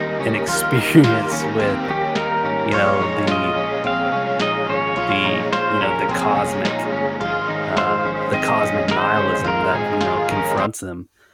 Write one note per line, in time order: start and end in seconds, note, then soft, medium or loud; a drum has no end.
0.00 0.17 D#2 loud
0.00 0.46 G3 medium
0.00 0.47 A#3 medium
0.00 0.20 D#4 medium
0.00 0.47 D#4 medium
0.00 0.48 G4 medium
0.00 2.69 G4 medium
0.00 2.69 A#4 medium
0.00 0.46 D#5 medium
0.00 2.69 A#5 medium
0.19 0.44 C#2 medium
0.19 0.48 C#4 medium
0.46 0.72 D#2 medium
0.46 1.03 D#3 medium
0.46 1.01 G3 medium
0.46 1.04 A#3 medium
0.46 1.04 D#4 medium
0.46 0.76 F4 loud
0.46 1.05 G4 medium
0.46 2.69 F5 medium
0.46 kick loud
0.46 closed hi-hat medium
0.76 1.04 D#4 medium
0.90 1.02 D#2 loud
1.02 1.29 D#2 medium
1.02 1.55 G3 medium
1.02 1.60 A#3 medium
1.02 1.61 D#4 medium
1.02 1.32 F4 medium
1.02 snare loud
1.02 closed hi-hat medium
1.02 tambourine medium
1.07 1.61 G4 medium
1.31 1.56 D#2 loud
1.31 1.59 C#4 medium
1.31 kick medium
1.57 1.85 D#2 medium
1.57 2.70 G3 medium
1.57 1.88 C4 medium
1.57 kick medium
1.57 closed hi-hat medium
1.61 2.72 A#3 medium
1.61 2.72 D#4 medium
1.67 2.73 G4 medium
1.88 2.12 D#2 medium
1.88 2.16 C#4 medium
1.88 2.18 G4 medium
1.88 kick medium
2.15 2.41 D#2 loud
2.15 2.44 D#4 medium
2.15 2.75 A#4 medium
2.15 snare loud
2.15 closed hi-hat medium
2.15 tambourine medium
2.44 2.69 G#1 medium
2.44 2.72 C#4 medium
2.70 2.97 A#1 loud
2.70 3.55 A#2 medium
2.70 3.84 F3 medium
2.70 3.59 G#3 medium
2.70 3.56 C#4 medium
2.70 3.00 F4 medium
2.70 7.17 G#4 medium
2.70 3.54 G#4 medium
2.70 7.17 C#5 medium
2.70 3.31 C#5 medium
2.70 7.17 F5 medium
2.70 7.17 A#5 medium
2.70 kick loud
2.70 closed hi-hat medium
2.70 crash loud
2.99 3.24 A#1 medium
2.99 3.28 D#4 medium
3.27 3.53 A#1 loud
3.27 3.56 F4 medium
3.27 snare loud
3.27 closed hi-hat medium
3.27 tambourine medium
3.31 3.82 D#5 loud
3.55 3.81 A#1 medium
3.55 3.84 C#4 medium
3.55 3.85 C#4 soft
3.55 3.84 G#4 soft
3.55 kick medium
3.59 3.85 G#3 soft
3.82 4.09 A#1 loud
3.82 4.93 A#2 medium
3.82 4.96 F3 medium
3.82 4.98 G#3 medium
3.82 4.12 C4 medium
3.82 kick medium
3.82 closed hi-hat medium
3.87 4.98 C#4 medium
3.87 5.01 G#4 loud
3.87 4.42 F5 loud
4.12 4.37 C2 medium
4.12 4.40 C#4 medium
4.39 4.65 A#1 loud
4.39 4.69 D#4 medium
4.39 4.70 D#5 medium
4.39 snare loud
4.39 closed hi-hat medium
4.39 tambourine medium
4.68 4.93 G#1 medium
4.68 4.97 C#4 medium
4.68 5.52 C#5 medium
4.95 5.21 A#1 loud
4.95 6.05 A#2 medium
4.95 6.09 F3 medium
4.95 6.10 G#3 medium
4.95 5.25 F4 loud
4.95 kick loud
4.95 closed hi-hat medium
5.00 6.10 C#4 medium
5.00 6.14 G#4 medium
5.24 5.49 A#1 medium
5.24 5.52 D#4 medium
5.52 5.77 A#1 loud
5.52 5.81 F4 medium
5.52 5.81 C5 medium
5.52 snare loud
5.52 closed hi-hat medium
5.52 tambourine medium
5.80 6.05 A#1 loud
5.80 6.08 C#4 medium
5.80 6.10 A#4 medium
5.80 kick medium
6.07 6.33 A#1 loud
6.07 7.20 A#2 medium
6.07 7.21 F3 medium
6.07 6.36 C4 medium
6.07 kick medium
6.07 closed hi-hat medium
6.11 7.23 G#3 medium
6.11 7.23 C#4 medium
6.11 6.90 G#4 medium
6.11 7.25 G#4 medium
6.36 6.61 C2 medium
6.36 6.64 C#4 medium
6.36 kick loud
6.65 6.89 A#1 loud
6.65 6.92 D#4 medium
6.65 snare loud
6.65 closed hi-hat medium
6.65 tambourine medium
6.92 7.17 G1 loud
6.92 7.20 C#4 medium
7.18 7.45 G#1 loud
7.18 8.29 G#2 medium
7.18 8.30 D#3 loud
7.18 8.33 F3 medium
7.18 7.49 F4 loud
7.18 10.67 G#4 medium
7.18 10.67 D#5 medium
7.18 10.67 F5 medium
7.18 10.67 C6 medium
7.18 kick loud
7.18 closed hi-hat medium
7.23 8.34 G#3 medium
7.23 8.35 C4 loud
7.23 8.37 G#4 loud
7.48 7.73 G#1 loud
7.48 7.76 D#4 medium
7.76 8.01 G#1 loud
7.76 8.05 F4 medium
7.76 8.35 C5 loud
7.76 snare loud
7.76 closed hi-hat medium
7.76 tambourine medium
8.04 8.29 G#1 loud
8.04 8.32 C#4 medium
8.04 kick medium
8.30 8.58 G#1 medium
8.30 9.42 G#2 medium
8.30 9.43 D#3 medium
8.30 9.45 F3 medium
8.30 8.60 C4 medium
8.30 kick medium
8.30 closed hi-hat medium
8.34 9.45 G#3 medium
8.34 9.45 C4 medium
8.34 9.46 G#4 medium
8.34 8.91 D#5 loud
8.61 8.86 A#1 medium
8.61 8.88 C#4 medium
8.88 9.14 G#1 medium
8.88 9.16 D#4 medium
8.88 9.48 C5 loud
8.88 snare loud
8.88 closed hi-hat medium
8.88 tambourine medium
9.16 9.42 G1 loud
9.16 9.45 C#4 medium
9.44 9.70 G#1 loud
9.44 10.00 G#2 medium
9.44 10.01 D#3 medium
9.44 9.99 F3 medium
9.44 10.01 G#3 medium
9.44 10.01 C4 medium
9.44 9.73 F4 medium
9.44 10.04 G#4 loud
9.44 kick loud
9.44 closed hi-hat medium
9.48 9.75 A#4 loud
9.73 9.98 G#1 loud
9.73 10.01 D#4 medium
9.73 10.32 G#4 medium
9.99 10.26 G#1 loud
9.99 10.28 F3 medium
9.99 10.29 G#3 soft
9.99 10.28 C4 medium
9.99 10.29 F4 medium
9.99 snare loud
9.99 closed hi-hat medium
9.99 tambourine medium
10.04 10.26 G#4 medium
10.28 10.54 G#1 loud
10.28 10.58 G#3 soft
10.28 10.57 C4 soft
10.28 10.56 C#4 medium
10.28 10.56 G#4 medium
10.28 10.59 A#4 medium
10.28 kick medium
10.32 10.57 F3 soft
10.55 10.67 G#1 loud
10.55 10.67 G#2 medium
10.55 10.67 D#3 medium
10.55 10.67 F3 medium
10.55 10.67 C4 medium
10.55 kick medium
10.55 closed hi-hat medium
10.60 10.67 G#3 medium
10.60 10.67 C4 loud
10.60 10.67 G#4 loud
10.60 10.67 C5 medium